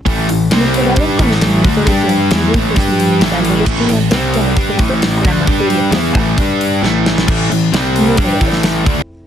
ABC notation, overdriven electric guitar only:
X:1
M:4/4
L:1/8
Q:1/4=133
K:Am
V:1 name="Overdriven electric guitar" clef=bass
[A,,E,A,] [A,,E,] [C,G,C]2 [G,DG] [A,,E,A,]2 [D,A,D] | [G,DG]2 [E,B,E] [A,,E,A,] [G,DG]2 [A,,E,A,]2 | [A,,E,A,] [A,,E,] [C,G,C]2 [G,DG] [A,,E,A,]2 [D,A,D] | [G,DG]2 [E,B,E] [A,,E,A,] [G,DG]2 [A,,E,A,]2 |
[A,,E,A,] [A,,E,] [C,G,C]2 [G,DG] [A,,E,A,]2 [D,A,D] |]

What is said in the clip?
Mejorar el conocimiento declarativo y procedimental del estudiante con respecto a la materia tratada. Número 2